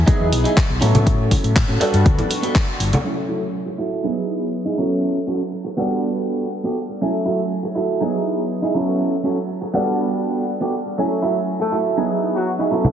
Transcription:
0.06 grand piano E3 F#3 B3 G#4 D#5, clean electric guitar D#4 E4 G#4, muted fingered electric bass stroke, kick, closed hi-hat
0.20 fingered electric bass E2
0.32 fingered electric bass B1, open hi-hat, shaker
0.44 clean electric guitar D#4 E4 G#4, closed hi-hat, shaker
0.57 kick, clap, closed hi-hat
0.69 fingered electric bass B1, muted clean electric guitar stroke
0.81 fingered electric bass A2, grand piano F#3 B3 C#4 E4 A4, clean electric guitar C#4 F#4 A4, open hi-hat, shaker
0.95 fingered electric bass A2, closed hi-hat, high conga, shaker
1.07 kick, closed hi-hat, shaker
1.31 kick, open hi-hat, high conga, shaker
1.44 fingered electric bass A2, closed hi-hat, shaker
1.56 kick, clap, closed hi-hat
1.68 fingered electric bass A2, clean electric guitar C#4 F#4 A4
1.80 grand piano G3 B3 D4 F#4 A4, clean electric guitar B3 F#4 A4, muted fingered electric bass stroke, open hi-hat, shaker
1.94 fingered electric bass G2, closed hi-hat, shaker
2.05 fingered electric bass D2, kick, closed hi-hat, shaker
2.18 closed hi-hat, low conga
2.30 open hi-hat, shaker
2.42 clean electric guitar B3 F#4 A4, closed hi-hat, shaker
2.55 kick, clap, closed hi-hat
2.67 muted clean electric guitar stroke
2.80 fingered electric bass G1, open hi-hat, shaker
2.93 closed hi-hat, high conga, shaker
3.04 grand piano F#3 A3 C#4 E4 G#5
3.29 clean electric guitar E4 F#4 A4
3.54 muted clean electric guitar stroke
3.66 muted clean electric guitar stroke
3.78 clean electric guitar E4 F#4 A4
4.03 grand piano F#3 B3 D#4 E4 G#4
4.65 clean electric guitar D#4 E4 G#4
4.78 grand piano F#3 B3 C#4 E4 A4, clean electric guitar C#4 F#4 A4
5.27 clean electric guitar C#4 F#4 A4
5.52 muted clean electric guitar stroke
5.65 muted clean electric guitar stroke
5.77 grand piano G3 B3 D4 A4 F#5, clean electric guitar B3 F#4 G4 A4
6.64 clean electric guitar B3 F#4 G4 A4
6.89 muted clean electric guitar stroke
7.01 grand piano F#3 A3 C#4 E4 G#5
7.26 clean electric guitar E4 F#4 A4
7.50 muted clean electric guitar stroke
7.63 muted clean electric guitar stroke
7.75 clean electric guitar E4 F#4 A4
8.00 grand piano F#3 B3 D#4 E4 G#4
8.62 clean electric guitar D#4 E4 G#4
8.74 grand piano F#3 B3 C#4 E4 A4, clean electric guitar C#4 F#4 A4
9.24 clean electric guitar C#4 F#4 A4
9.49 muted clean electric guitar stroke
9.62 muted clean electric guitar stroke
9.73 grand piano G3 B3 D4 A4 F#5, clean electric guitar B3 F#4 G4 A4
10.61 clean electric guitar B3 F#4 G4 A4
10.86 muted clean electric guitar stroke
10.98 grand piano F#3 A3 C#4 E4 G#5, shaker
11.22 clean electric guitar E4 F#4 A4, shaker
11.37 shaker
11.47 muted clean electric guitar stroke, shaker
11.60 horn section A3 A4, muted clean electric guitar stroke
11.72 clean electric guitar E4 F#4 A4, shaker
11.85 shaker
11.97 grand piano F#3 B3 D#4 E4 G#4, shaker
12.22 shaker
12.35 horn section F#3 F#4, shaker
12.47 shaker
12.59 clean electric guitar D#4 E4 G#4
12.71 grand piano F#3 B3 C#4 E4 A4, clean electric guitar C#4 F#4 A4, shaker
12.84 high conga, shaker

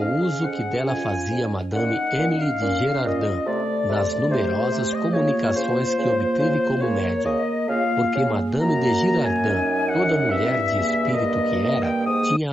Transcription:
Already playing: clarinet C#4
0.00 bassoon F2, french horn G#4, flute F5, oboe F5
0.40 bassoon F2, clarinet C#4, flute F#5
0.45 oboe F#5
0.85 bassoon F2, clarinet C#4, french horn F4, flute G#5, oboe G#5
1.28 bassoon F2, clarinet C#4
1.72 bassoon A#2, clarinet C#4, french horn D#4, flute F#5, oboe F#5
2.17 bassoon A#2, clarinet C#4
2.38 flute F5, oboe F5
2.61 bassoon A#2, clarinet C#4, french horn C#4
3.03 bassoon A#2, clarinet C#4, french horn F4, flute D#5, oboe D#5
3.46 bassoon C3, clarinet A3, french horn A4, oboe D5, flute D5
3.88 bassoon C3, clarinet A3
4.30 bassoon C3, clarinet A3, french horn G4, flute C5, oboe C5
4.71 bassoon C3, clarinet A3
4.93 flute D#5, oboe D#5
5.13 bassoon C#3, clarinet A#3, french horn F4, flute C#5, oboe C#5
5.56 bassoon C#3, clarinet A#3, oboe C5, flute C5
5.98 bassoon C#3, clarinet A#3
6.38 bassoon C#3, clarinet A#3, oboe C5, flute C5
6.81 bassoon C#3, clarinet A#3, french horn A#4, flute C#5, oboe C#5
7.25 bassoon C#3, clarinet A#3, flute D#5, oboe D#5
7.68 bassoon C#3, clarinet A#3, french horn F4, flute F5, oboe F5
8.15 bassoon C#3, clarinet A#3, french horn G#4
8.60 bassoon F#2, clarinet A#3, french horn F#4, flute A#5, oboe A#5
9.24 flute G#5, oboe G#5
9.48 clarinet C#4, french horn D#4
9.88 flute F#5, oboe F#5
10.30 bassoon G2, clarinet C4, french horn E4, flute E5, oboe E5
10.73 clarinet A#3, french horn G#4
11.14 french horn A#4, flute D#5, oboe D#5
11.83 flute G5, oboe G5
12.06 bassoon G#2, french horn G#4, flute D#6, oboe D#6

